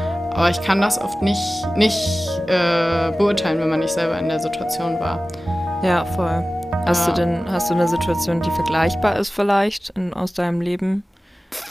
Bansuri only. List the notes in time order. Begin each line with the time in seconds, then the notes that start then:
Already playing: D#5
0.13 F5
0.78 F#5
1.01 G#5
1.21 F#5
1.64 F5
1.84 D#5
2.26 C#5
2.48 C#5
2.71 D#5
2.92 F5
3.13 D#5
3.35 C#5
3.56 D#5
3.76 C#5
3.98 D#5
4.20 F5
4.62 F#5
4.83 F5
5.47 G#5
5.81 G#5
5.88 F#5
6.73 F5
7.57 G#5
7.79 A#5
8.42 A#5
8.84 F#5